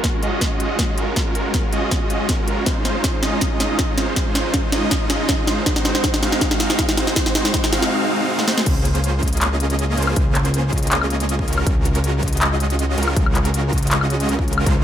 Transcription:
Already playing: supersaw synth G#3 C#4 F4 F#4 A#4
0.04 kick, snare, closed hi-hat
0.23 supersaw synth G#3 C#4 F4 F#4 D#5, closed hi-hat
0.41 kick, snare, closed hi-hat
0.60 closed hi-hat
0.79 kick, snare, closed hi-hat
0.98 supersaw synth G#3 C#4 F4 F#4 A#4, closed hi-hat
1.16 supersaw synth G#3 C#4 F4 F#4 A#4, kick, snare, closed hi-hat
1.35 closed hi-hat
1.54 kick, snare, closed hi-hat
1.73 supersaw synth G#3 C#4 F4 F#4 D#5, closed hi-hat
1.91 kick, snare, closed hi-hat
2.10 closed hi-hat
2.29 supersaw synth G#3 C#4 F4 F#4 A#4, kick, snare, closed hi-hat
2.48 closed hi-hat
2.66 supersaw synth G#3 C#4 D#4 F4 C5, kick, snare, closed hi-hat
2.85 snare, closed hi-hat
3.04 kick, snare, closed hi-hat
3.23 supersaw synth G#3 C#4 D#4 F4 D#5, snare, closed hi-hat
3.41 kick, snare, closed hi-hat
3.60 snare, closed hi-hat
3.79 kick, snare, closed hi-hat
3.98 supersaw synth G#3 C#4 D#4 F4 C5, snare, closed hi-hat
4.16 supersaw synth G#3 C#4 D#4 F4 C5, kick, snare, closed hi-hat
4.35 snare, closed hi-hat
4.54 kick, snare, closed hi-hat
4.72 supersaw synth G#3 C#4 D#4 F4 D#5, snare, closed hi-hat
4.91 kick, snare, closed hi-hat
5.10 snare, closed hi-hat
5.29 kick, snare, closed hi-hat
5.47 supersaw synth G#3 C#4 D#4 F4 C5, snare, closed hi-hat
5.66 supersaw synth G#3 C4 D#4 F#4 C5, kick, snare, closed hi-hat
5.76 snare
5.85 snare, closed hi-hat
5.95 snare
6.04 kick, snare, closed hi-hat
6.14 snare
6.23 supersaw synth G#3 C4 D#4 F#4 F5, snare, closed hi-hat
6.32 snare
6.41 kick, snare, closed hi-hat
6.51 snare
6.60 snare, closed hi-hat
6.70 snare
6.79 kick, snare, closed hi-hat
6.89 snare
6.97 supersaw synth G#3 C4 D#4 F#4 C5, snare, closed hi-hat
7.07 snare
7.16 supersaw synth G#3 C4 D#4 F#4 C5, kick, snare, closed hi-hat
7.26 snare
7.35 snare, closed hi-hat
7.45 snare
7.54 kick, snare, closed hi-hat
7.64 snare
7.73 supersaw synth G#3 C4 D#4 F#4 F5, snare, closed hi-hat
7.83 snare
8.39 snare
8.48 supersaw synth G#3 C4 D#4 F#4 C5, snare
8.58 snare
8.66 analog synth bass C#2, supersaw synth A#3 C#4 F4 G#4 C5, kick, closed hi-hat, crash
8.85 closed hi-hat
8.95 closed hi-hat
9.04 closed hi-hat
9.23 analog synth bass C#2, supersaw synth A#3 C#4 F4 G#4 D#5, kick, closed hi-hat
9.28 closed hi-hat
9.33 closed hi-hat
9.37 closed hi-hat
9.41 clap, closed hi-hat
9.60 closed hi-hat
9.70 closed hi-hat
9.79 closed hi-hat
9.97 analog synth bass C#2, supersaw synth A#3 C#4 F4 G#4 C5, closed hi-hat
10.02 closed hi-hat
10.07 high woodblock
10.16 analog synth bass C#2, supersaw synth A#3 C#4 F4 G#4 C5, kick, closed hi-hat
10.35 clap, closed hi-hat
10.45 closed hi-hat
10.54 closed hi-hat
10.73 analog synth bass C#2, supersaw synth A#3 C#4 F4 G#4 D#5, kick, closed hi-hat
10.78 closed hi-hat
10.83 closed hi-hat
10.87 closed hi-hat
10.92 clap, closed hi-hat
11.02 high woodblock
11.10 closed hi-hat
11.20 closed hi-hat
11.29 closed hi-hat
11.39 kick
11.48 analog synth bass C#2, supersaw synth G#3 C#4 F4 F#4 A#4, closed hi-hat
11.53 closed hi-hat
11.58 high woodblock
11.66 analog synth bass C#2, supersaw synth G#3 C#4 F4 F#4 A#4, kick, closed hi-hat
11.85 closed hi-hat
11.95 closed hi-hat
12.04 closed hi-hat
12.23 analog synth bass C#2, supersaw synth G#3 C#4 F4 F#4 D#5, kick, closed hi-hat
12.28 closed hi-hat
12.33 closed hi-hat
12.37 closed hi-hat
12.42 clap, closed hi-hat
12.60 closed hi-hat
12.70 closed hi-hat
12.79 closed hi-hat
12.98 analog synth bass C#2, supersaw synth G#3 C#4 F4 F#4 A#4, closed hi-hat
13.03 closed hi-hat
13.08 high woodblock
13.16 analog synth bass C#2, supersaw synth G#3 C#4 F4 F#4 A#4, kick, closed hi-hat
13.26 high woodblock
13.35 clap, closed hi-hat
13.45 closed hi-hat
13.54 closed hi-hat
13.73 analog synth bass C#2, supersaw synth G#3 C#4 F4 F#4 D#5, kick, closed hi-hat
13.78 closed hi-hat
13.83 closed hi-hat
13.87 closed hi-hat
13.91 clap, closed hi-hat
14.01 high woodblock
14.10 closed hi-hat
14.20 closed hi-hat
14.29 analog synth bass C#2, supersaw synth G#3 C#4 F4 F#4 A#4, closed hi-hat
14.39 kick
14.48 closed hi-hat
14.53 closed hi-hat
14.58 high woodblock
14.66 analog synth bass C#2, supersaw synth G#3 C#4 D#4 F4 C5, kick, closed hi-hat

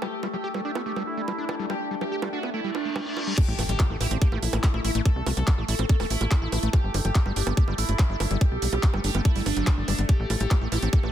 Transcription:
Already playing: synth drone A3 A4, ambient pad E4 A4 E5 A5
0.02 acid bass G3, ambient pad D4, analog synth lead G4, high bongo
0.19 ambient pad G4
0.23 acid bass G3, high bongo
0.33 acid bass F#3, analog synth lead G4, ambient pad D5
0.44 acid bass G4
0.54 acid bass G3, high bongo
0.62 acid bass D4, analog synth lead G4, ambient pad G5
0.75 acid bass B3, high bongo
0.86 acid bass A3, analog synth lead G4
0.96 acid bass G3, high bongo
1.07 analog synth lead E4
1.17 acid bass A3
1.28 acid bass G3, high bongo
1.38 acid bass D4
1.49 acid bass D4, high bongo
1.59 acid bass G3
1.70 acid bass G3, analog synth lead G4, high bongo
1.91 acid bass G3
2.01 acid bass F#3, analog synth lead G4, high bongo
2.12 acid bass G4
2.22 acid bass G3, high bongo
2.33 acid bass D4, analog synth lead F#4
2.43 acid bass B3, high bongo
2.54 acid bass A3, analog synth lead E4, reverse cymbal
2.64 acid bass G3
2.75 analog synth lead D4, high bongo
2.85 acid bass A3
2.96 acid bass G3, high bongo
3.06 acid bass D4
3.17 acid bass D4, high bongo
3.27 acid bass G3
3.38 acid bass A3, synth drone A3 A4, analog synth lead G4, kick, closed hi-hat, crash, impact
3.48 analog synth bass A1
3.59 analog synth bass A1, acid bass A3, open hi-hat, high bongo
3.69 analog synth bass A1, acid bass G3, analog synth lead G4, closed hi-hat
3.80 acid bass A3, kick, clap, closed hi-hat, high bongo
3.90 analog synth bass A1, acid bass A3
4.01 analog synth bass A1, acid bass E4, analog synth lead G4, open hi-hat, high bongo
4.11 analog synth bass A1, acid bass C4, closed hi-hat
4.22 acid bass A#3, analog synth lead G4, kick, closed hi-hat
4.32 analog synth bass A1, acid bass A3, high bongo
4.43 analog synth bass A#1, analog synth lead E4, open hi-hat
4.53 analog synth bass A1, acid bass A#3, closed hi-hat, high bongo
4.64 acid bass A3, kick, clap, closed hi-hat
4.74 analog synth bass A1, acid bass E4, high bongo
4.84 analog synth bass A1, acid bass E4, open hi-hat
4.95 analog synth bass A1, acid bass A3, closed hi-hat
5.05 acid bass A3, analog synth lead A4, kick, closed hi-hat, high bongo
5.16 analog synth bass C2
5.26 analog synth bass C2, acid bass A3, open hi-hat, high bongo
5.37 analog synth bass C2, acid bass G3, analog synth lead A4, closed hi-hat
5.47 acid bass A3, kick, clap, closed hi-hat, high bongo
5.58 analog synth bass A1, acid bass A3
5.68 analog synth bass A1, acid bass E4, analog synth lead A4, open hi-hat
5.79 analog synth bass A1, acid bass C4, closed hi-hat, high bongo
5.89 acid bass A#3, analog synth lead A4, kick, closed hi-hat
6.00 analog synth bass E1, acid bass A3, open hi-hat, high bongo
6.10 analog synth bass A1, analog synth lead E4, open hi-hat
6.21 analog synth bass A1, acid bass A#3, closed hi-hat, high bongo
6.31 acid bass A3, kick, clap, closed hi-hat
6.42 analog synth bass A1, acid bass E4
6.52 analog synth bass A1, acid bass E4, open hi-hat, high bongo
6.63 analog synth bass A1, acid bass A3, closed hi-hat
6.73 acid bass G3, analog synth lead G4, kick, closed hi-hat, high bongo
6.84 analog synth bass G1
6.94 analog synth bass G1, acid bass G3, open hi-hat, high bongo
7.05 analog synth bass G1, acid bass F#3, analog synth lead G4, closed hi-hat
7.15 acid bass G4, kick, clap, closed hi-hat
7.26 analog synth bass G1, acid bass G3, high bongo
7.36 analog synth bass G1, acid bass D4, analog synth lead G4, open hi-hat
7.47 analog synth bass G1, acid bass B3, closed hi-hat, high bongo
7.57 acid bass A3, analog synth lead G4, kick, closed hi-hat
7.68 analog synth bass G1, acid bass G3, high bongo
7.78 analog synth bass A1, analog synth lead E4, open hi-hat
7.89 analog synth bass G1, acid bass A3, closed hi-hat
7.99 acid bass G3, kick, clap, closed hi-hat, high bongo
8.10 analog synth bass G1, acid bass D4
8.20 analog synth bass G1, acid bass D4, open hi-hat, high bongo
8.31 analog synth bass G1, acid bass G3, closed hi-hat
8.41 acid bass G3, analog synth lead G4, kick, closed hi-hat, high bongo
8.52 analog synth bass B1
8.62 analog synth bass B1, acid bass G3, open hi-hat
8.73 analog synth bass B1, acid bass F#3, analog synth lead G4, closed hi-hat, high bongo
8.83 acid bass G4, kick, clap, closed hi-hat
8.94 analog synth bass G1, acid bass G3, high bongo
9.04 analog synth bass G1, acid bass D4, analog synth lead G4, open hi-hat
9.15 analog synth bass G1, acid bass B3, closed hi-hat, high bongo
9.25 acid bass A3, analog synth lead E4, kick, closed hi-hat
9.36 analog synth bass G1, acid bass G3, open hi-hat
9.46 analog synth bass G1, acid bass A3, analog synth lead D4, open hi-hat, high bongo
9.57 analog synth bass G1, acid bass F#3, closed hi-hat
9.67 acid bass A3, kick, clap, closed hi-hat, high bongo
9.78 analog synth bass G1
9.88 analog synth bass G1, acid bass G3, open hi-hat, high bongo
9.98 analog synth bass G1, acid bass B3, closed hi-hat
10.09 acid bass A3, analog synth lead G4, kick, closed hi-hat
10.19 analog synth bass A1
10.30 analog synth bass A1, acid bass A3, open hi-hat, high bongo
10.40 analog synth bass A1, acid bass G3, analog synth lead G4, closed hi-hat
10.51 acid bass A3, kick, clap, closed hi-hat, high bongo
10.61 analog synth bass A1, acid bass A3
10.72 analog synth bass A1, acid bass E4, analog synth lead G4, open hi-hat, high bongo
10.82 analog synth bass A1, acid bass C4, closed hi-hat
10.93 acid bass A#3, analog synth lead G4, kick, closed hi-hat
11.03 analog synth bass A1, acid bass A3, high bongo

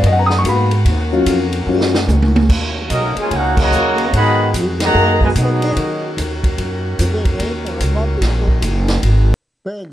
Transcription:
Already playing: saxophone section D#3 B3 F#4 G#4
0.03 upright bass F#2, grand piano D#5, kick, ride
0.12 grand piano F#5
0.19 grand piano A#5
0.26 grand piano D#6, snare
0.38 grand piano C#6
0.44 upright bass G#2, grand piano A#3 B3 F#4, kick, hi-hat pedal, ride
0.49 grand piano B5
0.71 ride
0.85 upright bass D#2, saxophone section A#3 C#4, kick, ride
1.13 grand piano F#3 C#4 F4
1.26 upright bass F2, kick, hi-hat pedal, ride
1.53 ride
1.66 upright bass F#2, grand piano F#3 C#4 F4
1.81 snare
1.95 snare
2.07 upright bass C#2, hi-hat pedal, high tom
2.22 high tom
2.36 high tom
2.48 upright bass D#2, saxophone section D#3 A#3 C#4 F#4, kick, crash
2.90 upright bass B1, trombone section F#3 A#3 D#4, trumpet section C#4 F#4 A#4 D#5, kick, hi-hat pedal, ride
3.16 trombone section G#3, trumpet section F4 A#4 C#5 G#5, muted upright bass stroke, ride
3.31 upright bass C#2, trombone section A#3 C#4 F#4, trumpet section D#4, kick, ride
3.35 trumpet section A#4 C#5 F#5
3.57 trombone section C#3 F#3 A#3, trumpet section F#4 C#5 D#5 A#5, kick, crash
3.71 upright bass D#2, hi-hat pedal
3.98 ride
4.13 upright bass G#2, saxophone section B2 G#3, trombone section D#3 F#3 B3, trumpet section G#4 D#5 F#5 B5, kick, ride
4.54 upright bass F2, kick, hi-hat pedal, ride
4.80 trombone section D#3 F#3 A#3, trumpet section A#5, snare, ride
4.84 trumpet section G#4 D#5 F#5
4.94 upright bass F#2, kick
5.21 trombone section B2 D#3 G#3, trumpet section F#4 B4 G#5, kick
5.25 trumpet section D#5
5.35 upright bass B2, trombone section F#3 B3 D#4, trumpet section B3 G#4, kick, hi-hat pedal, ride
5.40 trumpet section F#4 D#5
5.62 ride
5.76 upright bass D#3, saxophone section A#3 C#4, kick, ride
6.17 upright bass D#2, kick, hi-hat pedal, ride
6.44 kick, ride
6.58 upright bass F#2, kick, ride
6.99 upright bass F2, kick, hi-hat pedal, ride
7.25 kick, ride
7.39 upright bass D#2, kick, ride
7.66 ride
7.80 upright bass C#2, kick, hi-hat pedal, ride
8.21 upright bass A#1, kick, snare, ride
8.48 kick
8.62 upright bass F#1, kick, hi-hat pedal, ride
8.88 snare, ride
9.03 upright bass G#1, saxophone section G#3 B3 F#4, kick, ride

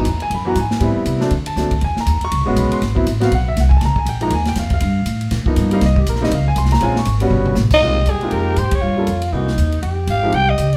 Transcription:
Already playing: grand piano A#5
0.05 upright bass E2, kick, hi-hat pedal, ride
0.20 grand piano G#5, ride
0.30 upright bass F#2, kick, ride
0.34 grand piano B5
0.45 grand piano E3 F#3 B3 F#4 A#5
0.55 upright bass G#2, grand piano G#5, kick, hi-hat pedal, ride
0.71 snare
0.80 upright bass A2, grand piano G3 B3 C4 E4, kick, ride
0.96 muted upright bass stroke
1.06 upright bass C3, kick, hi-hat pedal, ride
1.20 grand piano F#3 A3 C4 D4, snare
1.31 upright bass D3, kick, ride
1.46 grand piano A5, ride
1.56 upright bass D2, grand piano F#3 A3 C4 D4, kick, snare, hi-hat pedal
1.71 kick, ride
1.81 upright bass E2, grand piano G#5, kick, ride
1.97 grand piano A#5, muted upright bass stroke, snare
2.06 upright bass D#2, kick, hi-hat pedal, ride
2.21 grand piano C#6, muted upright bass stroke, ride
2.32 upright bass C#2, kick, ride
2.41 upright bass B1
2.46 upright bass G#1, grand piano G#3 B3 C#4 F#4
2.56 upright bass B1, grand piano B5, kick, hi-hat pedal, ride
2.71 grand piano C6, muted upright bass stroke, ride
2.82 upright bass G#1, kick, snare, ride
2.95 grand piano F#3 B3 C4 E4, kick
3.06 upright bass A1, kick, hi-hat pedal, ride
3.20 grand piano F#3 B3 C4 F#4 F5, snare, ride
3.31 upright bass B1, grand piano F#5, kick, ride
3.48 grand piano E5
3.56 upright bass C2, kick, snare, hi-hat pedal, ride
3.60 grand piano F#5
3.69 grand piano G#5, kick
3.77 grand piano A5
3.81 upright bass C#2, snare, ride
3.85 grand piano A#5
3.96 grand piano G#5, muted upright bass stroke, kick
4.05 upright bass A#1, grand piano G5, kick, hi-hat pedal, ride
4.21 grand piano F3 G#3 A#3 D#4 A#5, ride
4.30 upright bass D#2, grand piano G#5, kick, ride
4.45 grand piano G5, snare, ride
4.55 upright bass F2, grand piano F5, kick, snare, hi-hat pedal, ride
4.70 grand piano F5, kick, ride
4.80 upright bass G2, kick, ride
5.06 upright bass A2, kick, hi-hat pedal, ride
5.21 ride
5.31 upright bass A#2, kick, snare, ride
5.46 grand piano F3 A#3 B3 D#4, muted upright bass stroke, kick
5.56 upright bass G2, hi-hat pedal, ride
5.71 grand piano G3 A#3 C4 D#4 F5, ride
5.81 upright bass C2, kick, snare, ride
5.86 grand piano D#5
5.96 grand piano G4, kick
6.07 upright bass A#1, grand piano A#4, hi-hat pedal, ride
6.16 snare
6.21 grand piano G3 A#3 C4 D#4 D#5, snare
6.31 upright bass C#2, grand piano F5, kick, ride
6.48 grand piano G#5
6.56 upright bass C2, grand piano C6, kick, hi-hat pedal, ride
6.65 snare
6.71 grand piano A#5, snare, ride
6.81 upright bass A#1, grand piano G#3 C4 C#4 F4 G#5, kick, ride
6.96 grand piano C#6, snare
7.05 upright bass G#1, kick, hi-hat pedal, ride
7.20 grand piano G3 B3 C#4 F#4, ride
7.30 upright bass G1, mid tom
7.46 mid tom
7.55 upright bass A1, snare, hi-hat pedal
7.71 soprano saxophone D#5, muted upright bass stroke, kick, crash
7.81 upright bass C2, grand piano G#3 A#3 C4 D#4 F4, tenor saxophone G4, kick
8.06 upright bass G2, kick, hi-hat pedal, ride
8.10 soprano saxophone G#4
8.21 grand piano G#3 A#3 C4 D#4 F4, muted upright bass stroke, ride
8.31 upright bass F2, soprano saxophone A#4, kick, ride
8.56 upright bass G#2, soprano saxophone C5, kick, hi-hat pedal, ride
8.71 soprano saxophone C#5, kick, ride
8.81 upright bass G2, tenor saxophone F4
8.97 grand piano G3 A#3 C#4 F4 A4
9.07 upright bass F2, kick, hi-hat pedal, ride
9.22 ride
9.32 upright bass C2, grand piano E3 A#3 C4 D#4 F#4, tenor saxophone D#4, kick
9.48 snare
9.57 upright bass D#2, kick, hi-hat pedal, ride
9.72 ride
9.82 upright bass F2, tenor saxophone G4, kick, ride
10.07 upright bass G#1, soprano saxophone F5, kick, hi-hat pedal, ride
10.23 grand piano F3 G#3 C4 D#4 G4
10.32 upright bass C2, soprano saxophone G5, kick, ride
10.50 soprano saxophone D#5
10.58 upright bass C#2, kick, hi-hat pedal, ride
10.73 ride

